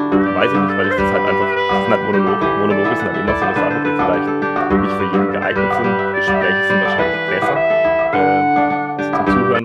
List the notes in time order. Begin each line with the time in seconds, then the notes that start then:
Already playing: D3 D4 E4 F#4 G4 A4 B4
0.11 G2 G4, calabash thump, calabash click
0.26 D5
0.41 B4
0.55 G2, calabash click
0.70 A4
0.84 C5
0.91 C5
0.98 G3 B4, calabash thump
1.12 calabash click
1.26 G3, calabash click
1.42 E5
1.56 B4
1.69 G3, calabash thump, calabash click
1.85 G4
2.13 G3 G4 C5
2.27 A4, calabash click
2.41 E3 G4, calabash thump, calabash click
2.70 A4 D5
2.84 E3 E5, calabash click
2.99 F#5
3.14 E5
3.27 E4 A4 D5, calabash thump
3.42 C5, calabash click
3.56 D3 B4, calabash click
3.70 C5
3.85 B4
3.99 D4 A4, calabash thump, calabash click
4.13 G4
4.27 A4
4.42 D4 G4
4.56 F#4, calabash click
4.70 G2 G4, calabash thump, calabash click
4.85 D5
4.99 B4
5.13 G2, calabash click
5.21 B4
5.29 A4
5.42 C5
5.56 G3 B4, calabash thump
5.71 calabash click
5.84 G3, calabash click
5.99 E5
6.14 D5
6.27 G3, calabash thump, calabash click
6.35 E5
6.41 G4 D5
6.70 G3 C5
6.84 A4, calabash click
6.98 E3 B4, calabash thump, calabash click
7.13 B4, calabash click
7.28 G4
7.42 E3, calabash click
7.56 E5, calabash click
7.70 A4, calabash click
7.84 E4, calabash thump, calabash click
7.99 calabash click
8.13 D3 F#5
8.56 D4, calabash thump, calabash click
8.70 D4, calabash click
8.85 calabash click
8.98 D4 G4
9.13 E4, calabash click
9.27 G2 G4, calabash thump
9.55 A4 B4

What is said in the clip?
Weiß ich nicht, weil ich das halt einfach, das sind halt Monologe. Monologe sind halt immer so eine Sache, die vielleicht nicht für jeden geeignet sind. Gespräche sind wahrscheinlich besser. Äh, also zum Zuhören